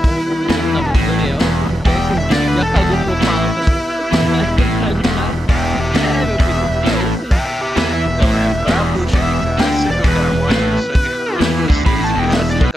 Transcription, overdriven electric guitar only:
X:1
M:4/4
L:1/8
Q:"Swing" 1/4=132
K:Em
V:1 name="Overdriven electric guitar" clef=bass
z2 E, E,, A,, E,, E,, E,, | E,, E,, D, E,, E,, E,, A,, z | z2 E, E,, A,, E,, E,, E,, | E,, E,, D, E,, E,, E,, A,, z |
z2 E, E,, A,, E,, E,, E,, | E,, E,, D, E,, E,, E,, A,, z | z2 E, D, A,, E,,2 B,, |]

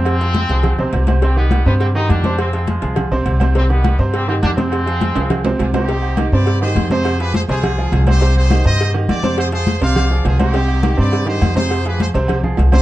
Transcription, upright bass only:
X:1
M:4/4
L:1/8
Q:1/4=206
K:Fdor
V:1 name="Upright bass" clef=bass
F,,3 C,,2 =B,,, C,,2- | C,,3 G,,3 F,,2- | F,,3 C,,2 =B,,, C,,2- | C,,3 G,,3 F,,2- |
F,,3 C,,3 C,,2- | [K:Cm] C,,3 G,,3 F,,2- | F,,3 C,,3 C,,2- | C,,3 G,,3 F,,2- |
F,,3 C,,3 C,,2- | C,,3 G,,3 F,,2- | F,,3 C,,3 C,,2 |]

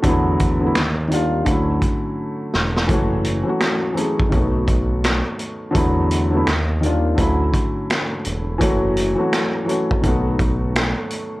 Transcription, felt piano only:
X:1
M:4/4
L:1/16
Q:"Swing 16ths" 1/4=84
K:F#m
V:1 name="Felt piano"
[D,F,A,B,E]3 [D,F,A,B,E] z2 [^D,=G,^A,=D^E]2 [=D,F,=A,C=E]6- [D,F,A,CE] z | [E,F,A,CF]3 [E,F,A,CF]3 [E,F,A,CG]2 [^D,F,A,B,F]6- [D,F,A,B,F] z | [D,F,A,B,E]3 [D,F,A,B,E] z2 [^D,=G,^A,=D^E]2 [=D,F,=A,C=E]6- [D,F,A,CE] z | [E,F,A,CF]3 [E,F,A,CF]3 [E,F,A,CF]2 [^D,F,A,B,F]6- [D,F,A,B,F] z |]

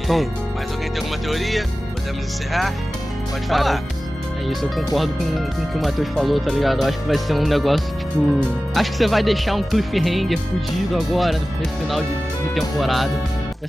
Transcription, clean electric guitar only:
X:1
M:6/8
L:1/16
Q:3/8=62
K:Db
V:1 name="Clean electric guitar"
z12 | z4 [CA] [DB] [Ec] [CA]4- [CA] | z12 | z12 |
z12 | z12 | [K:D] z12 |]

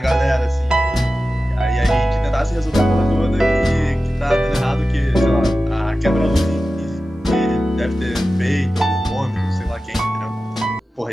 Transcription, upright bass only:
X:1
M:4/4
L:1/8
Q:"Swing" 1/4=67
K:C#phr
V:1 name="Upright bass" clef=bass
C,,2 B,,,2 G,,,2 F,,,2 | E,,,2 B,,,2 A,,,2 E,,2 | D,,2 F,,2 (3G,, F,, D,, A,,2 |]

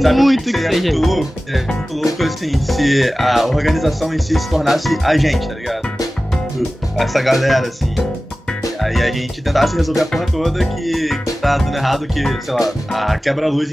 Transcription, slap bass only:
X:1
M:4/4
L:1/16
Q:1/4=91
K:Abmix
V:1 name="Slap bass" clef=bass
A,,, z2 A,, z A,,,2 z2 A,,,2 z2 A,, z =G,,, | A,,, z2 A,, z A,,, z A,,, z A,,2 z2 A,, z =G,,, | A,,, z2 A,, z A,,,2 z2 A,,,2 z2 A,, z =G,,, | A,,, z2 A,, z A,,,2 z2 A,,,2 z2 A,, z =G,,, |
A,,, z2 A,, z A,,,2 z2 A,,,2 z2 A,, z =G,,, |]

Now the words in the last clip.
Sabe muito que, seria seja muito isso. É muito louco, assim, se a organização em si se tornasse a gente, tá ligado? Essa galera, assim. E aí a gente tentasse resolver a porra toda que, que tá dando errado, que, sei lá, a quebra-luz